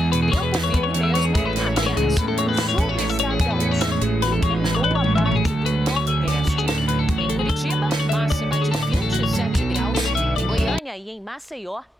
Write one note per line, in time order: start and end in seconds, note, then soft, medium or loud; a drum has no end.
0.00 0.30 E2 medium
0.00 0.93 E2 medium
0.00 0.54 E3 medium
0.00 0.33 G#3 medium
0.00 0.74 B3 medium
0.00 0.12 G#4 medium
0.12 0.54 B2 medium
0.12 0.22 B4 medium
0.12 closed hi-hat medium
0.22 0.33 G#4 medium
0.32 0.70 E2 medium
0.32 1.36 G#3 medium
0.32 0.43 C#5 medium
0.32 kick medium
0.32 snare soft
0.32 closed hi-hat medium
0.42 0.63 B4 medium
0.54 1.36 E3 medium
0.54 snare loud
0.54 closed hi-hat medium
0.64 0.74 C#5 medium
0.74 1.31 E2 medium
0.74 1.14 B3 medium
0.74 0.84 B4 medium
0.74 kick medium
0.74 closed hi-hat medium
0.83 1.03 C#5 medium
0.94 1.33 E2 medium
0.94 closed hi-hat medium
1.03 1.13 E5 medium
1.14 1.33 B3 medium
1.14 1.24 C#5 medium
1.14 snare soft
1.14 closed hi-hat medium
1.25 1.33 G#4 medium
1.34 1.92 A1 loud
1.34 2.17 A2 medium
1.34 1.96 E3 medium
1.34 1.77 G#3 medium
1.34 1.57 C#4 medium
1.34 3.39 E4 medium
1.34 1.45 G#4 medium
1.34 kick loud
1.34 closed hi-hat medium
1.45 1.66 B4 medium
1.56 2.79 C#4 medium
1.56 snare soft
1.56 closed hi-hat medium
1.66 1.76 C#5 medium
1.76 2.37 G#3 medium
1.76 1.86 E5 medium
1.76 snare loud
1.76 closed hi-hat medium
1.86 1.97 C#5 medium
1.97 2.15 C#2 medium
1.97 2.57 E3 medium
1.97 2.17 G#4 medium
1.97 closed hi-hat medium
2.17 2.74 A2 medium
2.17 2.27 B4 medium
2.17 kick loud
2.17 closed hi-hat medium
2.28 2.38 A4 medium
2.37 3.37 G#3 medium
2.37 2.48 C#5 medium
2.37 closed hi-hat medium
2.49 2.68 B4 medium
2.57 3.37 E3 medium
2.57 snare loud
2.57 closed hi-hat medium
2.68 2.80 C#5 medium
2.78 3.36 A1 medium
2.78 3.20 C#4 medium
2.78 2.89 B4 medium
2.78 kick medium
2.78 closed hi-hat medium
2.89 3.10 C#5 medium
2.98 3.38 A2 medium
2.98 snare soft
2.98 closed hi-hat medium
3.10 3.19 E5 medium
3.19 3.61 C#4 medium
3.19 3.30 C#5 medium
3.19 closed hi-hat medium
3.31 3.40 G#4 medium
3.39 3.97 E2 medium
3.39 4.21 A2 medium
3.39 3.51 G#4 medium
3.39 kick loud
3.39 closed hi-hat medium
3.51 3.71 B4 medium
3.60 4.83 C#4 medium
3.60 closed hi-hat medium
3.71 3.81 C#5 medium
3.81 4.42 G#3 medium
3.81 3.91 E5 medium
3.81 snare loud
3.81 closed hi-hat medium
3.92 4.01 C#5 medium
4.01 4.39 A1 medium
4.01 4.63 E3 medium
4.01 4.22 G#4 medium
4.01 closed hi-hat medium
4.22 5.04 E2 medium
4.22 4.32 B4 medium
4.22 snare soft
4.22 closed hi-hat medium
4.32 4.42 A4 medium
4.42 4.80 A1 medium
4.42 5.43 G#3 medium
4.42 4.54 C#5 medium
4.42 kick medium
4.42 closed hi-hat medium
4.54 4.75 B4 medium
4.64 5.43 E3 medium
4.64 snare medium
4.75 4.83 C#5 medium
4.84 5.41 A1 medium
4.84 5.25 C#4 medium
4.84 4.94 B4 medium
4.91 high tom medium
4.95 5.15 C#5 medium
5.04 5.45 A2 medium
5.04 mid tom medium
5.15 5.25 E5 medium
5.15 mid tom medium
5.26 5.43 C#4 medium
5.26 5.35 C#5 medium
5.32 floor tom medium
5.36 5.45 G#4 medium
5.45 6.23 D2 medium
5.45 7.07 D2 medium
5.45 5.65 A4 medium
5.45 kick loud
5.45 closed hi-hat medium
5.66 6.89 F#3 medium
5.66 5.87 B4 medium
5.66 closed hi-hat medium
5.86 6.27 C#4 medium
5.86 5.96 A4 medium
5.86 snare loud
5.86 closed hi-hat medium
5.96 6.06 C#5 medium
6.06 8.09 D3 medium
6.06 6.47 G#4 soft
6.06 6.28 E5 medium
6.06 closed hi-hat medium
6.27 6.46 D2 medium
6.27 7.48 C#4 medium
6.27 6.49 D5 medium
6.27 snare soft
6.27 closed hi-hat medium
6.47 7.05 D2 medium
6.47 8.11 F#4 medium
6.47 6.58 C#5 medium
6.47 kick medium
6.47 closed hi-hat medium
6.58 6.67 G#4 medium
6.68 7.50 A2 medium
6.68 6.78 A4 medium
6.68 snare loud
6.68 closed hi-hat medium
6.78 6.88 D5 medium
6.88 7.28 F#3 medium
6.88 6.98 B4 medium
6.88 closed hi-hat medium
6.99 7.09 A4 medium
7.08 7.46 A1 medium
7.08 7.47 D2 medium
7.08 7.19 F#4 medium
7.08 kick medium
7.08 closed hi-hat medium
7.18 7.29 C#5 medium
7.29 7.70 F#3 medium
7.29 7.39 A4 medium
7.29 closed hi-hat medium
7.39 7.50 G#4 medium
7.48 9.12 D2 medium
7.48 8.28 D3 medium
7.48 7.69 A4 medium
7.48 kick loud
7.48 closed hi-hat medium
7.69 8.93 F#3 medium
7.69 7.90 B4 medium
7.69 closed hi-hat medium
7.90 8.31 C#4 medium
7.90 8.00 A4 medium
7.90 snare loud
7.90 closed hi-hat medium
8.00 8.09 C#5 medium
8.09 10.16 D3 medium
8.09 8.52 G#4 medium
8.09 8.30 E5 medium
8.09 closed hi-hat medium
8.30 8.51 D2 medium
8.30 9.53 C#4 medium
8.30 8.51 D5 medium
8.30 kick loud
8.30 closed hi-hat medium
8.52 8.90 D3 medium
8.52 10.17 F#4 medium
8.52 8.62 C#5 medium
8.52 closed hi-hat medium
8.62 8.71 G#4 medium
8.71 9.55 A2 medium
8.71 8.82 A4 medium
8.71 snare loud
8.71 closed hi-hat medium
8.83 8.93 D5 medium
8.92 9.31 A1 medium
8.92 9.34 F#3 medium
8.92 9.01 B4 medium
8.92 kick medium
8.92 snare soft
8.92 closed hi-hat medium
9.02 9.13 A4 medium
9.12 9.55 D2 medium
9.12 9.24 F#4 medium
9.12 closed hi-hat medium
9.23 9.34 C#5 medium
9.33 9.44 F#2 medium
9.33 9.77 F#3 medium
9.33 9.43 A4 medium
9.33 closed hi-hat medium
9.43 9.54 G#4 medium
9.54 10.33 B1 medium
9.54 10.17 B2 medium
9.54 9.74 A4 medium
9.54 kick loud
9.54 closed hi-hat medium
9.74 9.96 A3 medium
9.74 9.94 B4 medium
9.74 closed hi-hat medium
9.95 10.07 A3 medium
9.95 10.06 A4 medium
9.95 snare loud
9.95 closed hi-hat medium
10.06 10.37 B3 soft
10.06 10.15 C#5 medium
10.15 10.79 D3 medium
10.15 10.58 E4 medium
10.15 10.36 E5 medium
10.15 closed hi-hat medium
10.36 10.56 B1 medium
10.36 10.49 A3 medium
10.36 10.57 D5 medium
10.36 closed hi-hat medium
10.49 10.79 B3 soft
10.57 10.79 B1 medium
10.57 10.79 E4 medium
10.57 10.68 C#5 medium
10.57 kick medium
10.57 closed hi-hat medium
10.68 10.78 G#4 medium